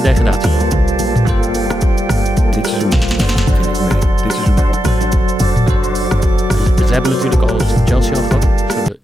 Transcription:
Already playing: tine electric piano G3 F4 A4 A#4, flute section G4 D5 F5 A5
0.05 kick, shaker
0.16 tonewheel organ A#3 F4 A4, kick, low conga, shaker
0.33 low bongo, shaker
0.43 log drum bass D2, tine electric piano G3 F4 A4 B4, cross-stick, open hi-hat, shaker
0.53 tine electric piano C5
0.60 tonewheel organ A#3 F4 A4, low bongo, shaker
0.71 log drum bass C2, kick, high bongo, shaker
0.88 shaker
0.99 log drum bass A#1, tonewheel organ A#3 F4 A4, open hi-hat, low conga, shaker
1.16 mid tom, shaker
1.25 log drum bass G1, tine electric piano G3 F4 A4 C5, tonewheel organ A#3 F4 A4, flute section G5, kick, low conga, shaker
1.43 shaker
1.55 open hi-hat, low bongo, shaker
1.70 log drum bass F1, tonewheel organ A#3 F4 A4, cross-stick, high bongo, low bongo, shaker
1.81 kick, high bongo, shaker
1.98 shaker
2.09 log drum bass G1, tonewheel organ A#3 F4 A4, cross-stick, open hi-hat, shaker
2.26 shaker
2.37 tonewheel organ A#3 F4 A4, kick, low conga, shaker
2.53 low bongo, shaker
2.63 tine electric piano G3 F4 A4 A#4 G5, cross-stick, open hi-hat, shaker
2.74 tine electric piano C5
2.80 tonewheel organ A#3 F4 A4, low bongo, shaker
2.92 log drum bass A#1, tine electric piano F5, kick, snare, high bongo, shaker
3.02 snare
3.08 snare, shaker
3.18 log drum bass F#1, tine electric piano F#3 F#4 A4 B4 D5, tonewheel organ D4 F#4 C5, flute section A4 D5 F#5 C6, snare, open hi-hat, low conga, shaker
3.29 tine electric piano C5, snare
3.35 log drum bass F1, snare, shaker
3.47 log drum bass F#1, tonewheel organ D4 F#4 C5, kick, low conga, shaker
3.63 shaker
3.75 open hi-hat, shaker
3.91 log drum bass F#1, tonewheel organ D4 F#4 C5, cross-stick, high bongo, shaker
4.02 kick, high bongo, shaker
4.18 shaker
4.29 tonewheel organ D4 F#4 C5, cross-stick, open hi-hat, shaker
4.46 kick, shaker
4.57 tonewheel organ D4 F#4 C5, kick, low conga, shaker
4.73 low bongo, shaker
4.84 log drum bass A1, tine electric piano F#3 F#4 A4 C5, cross-stick, open hi-hat, shaker
5.01 tonewheel organ D4 F#4 C5, low bongo, shaker
5.12 log drum bass F#1, kick, high bongo, shaker
5.28 shaker
5.40 log drum bass F1, tonewheel organ D4 F#4 C5, flute section D6, open hi-hat, low conga, shaker
5.56 mid tom, shaker
5.66 log drum bass F#1, tine electric piano F#3 F#4 A4 C5, tonewheel organ D4 F#4 C5, kick, low conga, shaker
5.84 shaker
5.95 open hi-hat, shaker
6.11 log drum bass F#1, tonewheel organ D4 F#4 C5, cross-stick, high bongo, shaker
6.22 kick, high bongo, shaker
6.38 shaker
6.50 log drum bass F#1, tonewheel organ D4 F#4 C5, cross-stick, open hi-hat, shaker
6.66 kick, shaker
6.78 tonewheel organ D4 F#4 C5, kick, low conga, shaker
6.94 low bongo, shaker
7.04 tine electric piano F#3 F#4 A4 B4, cross-stick, open hi-hat, shaker
7.14 tine electric piano C5
7.21 tonewheel organ D4 F#4 C5, low bongo, shaker
7.32 log drum bass A1, tine electric piano A5, kick, high bongo, shaker
7.49 cross-stick, shaker
7.59 log drum bass G1, tine electric piano G3 F4 A4 A#4 G5, tonewheel organ A#3 F4 A4, flute section G4 D5 F5 A5, cross-stick, open hi-hat, low conga, shaker
7.76 log drum bass F1, mid tom, shaker
7.87 log drum bass G1, tonewheel organ A#3 F4 A4, kick, low conga, shaker
8.04 shaker
8.15 open hi-hat, shaker
8.31 log drum bass G1, tonewheel organ A#3 F4 A4, cross-stick, high bongo, shaker
8.42 kick, high bongo, shaker
8.58 shaker
8.70 tonewheel organ A#3 F4 A4, cross-stick, open hi-hat, shaker

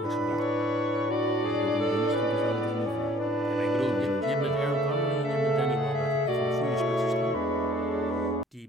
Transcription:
0.02 bass clarinet A2, tenor saxophone D4, soprano saxophone B4, alto saxophone B4
0.40 soprano saxophone C#5
1.10 tenor saxophone D4, alto saxophone F#4, soprano saxophone D5
1.45 alto saxophone G#4
1.80 alto saxophone A4
2.13 tenor saxophone C#4, alto saxophone B4
2.52 tenor saxophone B3
2.86 tenor saxophone C#4
3.16 alto saxophone B4
3.20 tenor saxophone D4
4.20 bass clarinet C#3, tenor saxophone A3, alto saxophone A4, soprano saxophone E5
4.41 soprano saxophone D5
4.56 soprano saxophone C#5
4.74 soprano saxophone E5
4.91 soprano saxophone D5
5.24 tenor saxophone A3, alto saxophone A4, soprano saxophone E5
5.58 soprano saxophone F#5
5.75 alto saxophone G#4
5.94 soprano saxophone E5
6.27 bass clarinet B2, tenor saxophone A3, alto saxophone F#4, soprano saxophone D5
6.62 soprano saxophone C#5
6.81 alto saxophone E4
7.34 bass clarinet E2, tenor saxophone G#3, alto saxophone D4, soprano saxophone B4
7.72 soprano saxophone A4
8.11 soprano saxophone B4
8.31 soprano saxophone G#4

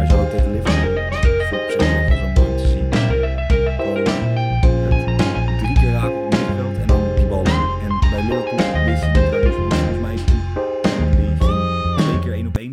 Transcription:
Already playing: fingered electric bass D#2, electric slide guitar F5
0.10 reed electric piano D#4 G4 G#4 C5, kick, ride bell
0.39 kick
0.54 fingered electric bass F1
0.66 fingered electric bass D#2, clean electric guitar F3 C4 D#4 G#4, electric slide guitar D#5, snare, ride bell
0.83 fingered electric bass F1, electric slide guitar A#4
0.97 electric slide guitar D#5
1.11 electric slide guitar D#5, snare
1.23 fingered electric bass F1, electric slide guitar A#4, kick, ride bell
1.40 electric slide guitar D#5
1.52 reed electric piano D#4 G4 G#4 C5, electric slide guitar D#5
1.69 electric slide guitar A#4
1.79 fingered electric bass D#2, clean electric guitar F3 C4 D#4 G#4, electric slide guitar D#5, snare, ride bell
2.08 fingered electric bass C2, electric slide guitar E5, kick
2.36 fingered electric bass C2, reed electric piano E4 G4 A#4 C5, kick, ride bell
2.65 kick
2.81 fingered electric bass C2
2.92 fingered electric bass A#2, clean electric guitar C3 A#3 E4 G4, electric slide guitar E5, snare, ride bell
3.08 fingered electric bass C2, electric slide guitar A#4
3.23 electric slide guitar E5
3.38 electric slide guitar E5
3.50 fingered electric bass C2, electric slide guitar A#4, kick, ride bell
3.66 electric slide guitar E5
3.79 reed electric piano E4 G4 A#4 C5, electric slide guitar E5
3.96 electric slide guitar A#4
4.06 clean electric guitar C3 A#3 E4 G4, electric slide guitar E5, muted fingered electric bass stroke, snare, ride bell
4.21 fingered electric bass A#2
4.37 electric slide guitar G5
4.50 fingered electric bass A#1
4.63 fingered electric bass A#1, reed electric piano C#4 F4 G#4 C5, kick, ride bell
4.91 electric slide guitar G#5, kick
5.07 fingered electric bass A#1, electric slide guitar A#5
5.19 fingered electric bass G2, clean electric guitar A#2 G#3 C#4 F4, electric slide guitar G#5, snare, ride bell
5.35 fingered electric bass A#1, electric slide guitar G#5
5.48 electric slide guitar A#5
5.64 electric slide guitar G#5
5.76 fingered electric bass A#1, electric slide guitar G#5, kick, ride bell
6.03 reed electric piano C#4 F4 G#4 C5
6.32 clean electric guitar A#2 G#3 C#4 F4, muted fingered electric bass stroke, snare, ride bell
6.48 fingered electric bass G2
6.77 fingered electric bass G#1
6.89 fingered electric bass F1, reed electric piano D#4 G4 G#4 C5, kick, ride bell
7.17 kick
7.33 fingered electric bass F1
7.45 fingered electric bass D#2, clean electric guitar F2 D#3 G#3 C4, electric slide guitar C6, snare, ride bell
7.61 fingered electric bass F1
7.91 electric slide guitar C6
8.02 fingered electric bass F1, electric slide guitar A#5, kick, ride bell
8.18 electric slide guitar G#5
8.30 reed electric piano D#4 G4 G#4 C5, electric slide guitar A#5
8.47 electric slide guitar G#5
8.58 clean electric guitar F2 D#3 G#3 C4, electric slide guitar F5, muted fingered electric bass stroke, snare, ride bell
8.74 fingered electric bass D#2, electric slide guitar D#5
8.88 electric slide guitar F5
9.02 fingered electric bass D#2, electric slide guitar D#5
9.15 reed electric piano D#4 G4 G#4 C5, electric slide guitar C5, kick, ride bell
9.33 electric slide guitar A#4
9.43 electric slide guitar F4, kick
9.58 fingered electric bass F1
9.71 fingered electric bass D#2, clean electric guitar F2 D#3 G#3 C4, snare, ride bell
9.86 fingered electric bass F1
10.16 snare
10.28 fingered electric bass F1, kick, ride bell
10.56 reed electric piano D#4 G4 G#4 C5
10.84 clean electric guitar F2 D#3 G#3 C4, muted fingered electric bass stroke, snare, ride bell
10.99 fingered electric bass D#2
11.13 kick
11.27 fingered electric bass D#2
11.41 fingered electric bass F2, reed electric piano D#4 G4 G#4 C5, harmonica D#5, kick, closed hi-hat
11.84 fingered electric bass F2
11.97 clean electric guitar F2 D#3 G#3 C4, fingered electric bass D#3, harmonica C#5, snare, closed hi-hat
12.13 fingered electric bass F2

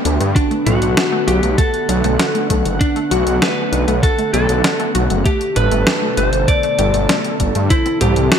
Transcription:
Already playing: analog synth pad D3 A3 B3 G4
0.05 detuned saw bass D2, synth arpeggio sound D4, closed hi-hat
0.20 detuned saw bass G2, synth arpeggio sound A3, closed hi-hat
0.36 analog synth pad D3 F#5, lead electric guitar D4, synth arpeggio sound F#4, kick, closed hi-hat
0.51 synth arpeggio sound A3, closed hi-hat
0.66 detuned saw bass B1, synth arpeggio sound A3, lead electric guitar F#4, closed hi-hat, mid tom
0.82 detuned saw bass B1, closed hi-hat
0.97 synth arpeggio sound D4, snare, closed hi-hat
1.12 synth arpeggio sound A3
1.27 detuned saw bass B1, synth arpeggio sound F#4, lead electric guitar G4, closed hi-hat
1.43 detuned saw bass B1, synth arpeggio sound A3, closed hi-hat
1.58 synth arpeggio sound A3, lead electric guitar A4, kick, closed hi-hat
1.74 closed hi-hat
1.89 detuned saw bass B1, synth arpeggio sound D4, closed hi-hat
2.04 detuned saw bass B1, synth arpeggio sound A3, closed hi-hat
2.19 synth arpeggio sound F#4, snare, closed hi-hat
2.35 synth arpeggio sound A3, closed hi-hat
2.50 detuned saw bass B1, synth arpeggio sound A3, kick, closed hi-hat
2.65 detuned saw bass F#1, closed hi-hat
2.81 synth arpeggio sound D4, lead electric guitar D4, kick, closed hi-hat
2.96 synth arpeggio sound A3, closed hi-hat
3.11 detuned saw bass B1, synth arpeggio sound F#4, lead electric guitar F#4, closed hi-hat
3.26 detuned saw bass B1, synth arpeggio sound A3, closed hi-hat
3.42 synth arpeggio sound A3, lead electric guitar B4, snare, closed hi-hat
3.72 detuned saw bass B1, synth arpeggio sound D4, closed hi-hat
3.88 detuned saw bass B1, synth arpeggio sound A3, closed hi-hat
4.03 synth arpeggio sound F#4, lead electric guitar A4, kick, closed hi-hat
4.18 synth arpeggio sound A3, closed hi-hat
4.33 detuned saw bass B1, synth arpeggio sound A3, lead electric guitar A4, closed hi-hat
4.49 detuned saw bass B1, closed hi-hat
4.64 synth arpeggio sound D4, snare, closed hi-hat
4.80 synth arpeggio sound A3, closed hi-hat
4.95 detuned saw bass B1, synth arpeggio sound F#4, closed hi-hat
5.10 detuned saw bass F#1, synth arpeggio sound A3, closed hi-hat
5.25 analog synth pad B2 D3 A4, synth arpeggio sound A3, lead electric guitar G4, kick, closed hi-hat
5.41 closed hi-hat
5.56 detuned saw bass G1, synth arpeggio sound D4, lead electric guitar B4, closed hi-hat, mid tom
5.71 detuned saw bass G1, synth arpeggio sound A3, closed hi-hat
5.87 synth arpeggio sound G4, snare, closed hi-hat
6.02 synth arpeggio sound A3
6.17 detuned saw bass G1, synth arpeggio sound A3, lead electric guitar C5, closed hi-hat
6.33 detuned saw bass G1, closed hi-hat
6.48 synth arpeggio sound D4, lead electric guitar D5, kick, closed hi-hat
6.63 synth arpeggio sound A3, closed hi-hat
6.79 detuned saw bass G1, synth arpeggio sound G4, closed hi-hat
6.94 detuned saw bass G1, synth arpeggio sound A3, closed hi-hat
7.09 synth arpeggio sound A3, snare, closed hi-hat
7.25 closed hi-hat
7.40 detuned saw bass G1, synth arpeggio sound D4, kick, closed hi-hat
7.55 detuned saw bass G2, synth arpeggio sound A3, closed hi-hat
7.70 analog synth pad E3 G3 C4, lead electric guitar E4, synth arpeggio sound C5, kick, closed hi-hat
7.86 synth arpeggio sound C4, closed hi-hat
8.01 detuned saw bass C2, synth arpeggio sound C4, lead electric guitar G4, closed hi-hat, mid tom
8.16 detuned saw bass C2, closed hi-hat
8.32 lead electric guitar F#4, synth arpeggio sound G4, snare, closed hi-hat

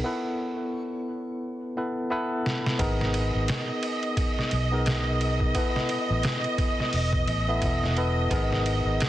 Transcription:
0.04 tine electric piano B3 E4 A4 B4
1.77 tine electric piano B3 E4 A4 B4
2.10 tine electric piano B3 E4 A4 B4
2.46 snare
2.66 snare
2.79 fingered electric bass G#1, tine electric piano B3 D#4 G#4 A#4, string section D#5, kick, ride
3.01 snare
3.14 ride
3.35 fingered electric bass G#1
3.48 snare, ride
3.83 ride
4.03 ride
4.17 kick, ride
4.39 snare
4.51 fingered electric bass B1, ride
4.72 tine electric piano B3 D#4 G#4 A#4
4.86 snare, ride
5.21 ride
5.40 kick
5.55 tine electric piano B3 E4 A4 B4, kick, ride
5.76 snare
5.89 ride
6.10 fingered electric bass A1
6.23 snare, ride
6.44 ride
6.58 kick, ride
6.80 snare
6.93 fingered electric bass E1, open hi-hat
7.13 kick
7.27 fingered electric bass A1, ride
7.49 tine electric piano B3 E4 A4 E5
7.62 fingered electric bass E1, kick, ride
7.84 snare
7.97 tine electric piano B3 E4 A4 B4, ride
8.31 fingered electric bass G#1, tine electric piano B3 D#4 G#4 A#4, kick, ride
8.52 snare
8.66 ride
8.85 fingered electric bass G#1
9.00 snare, ride

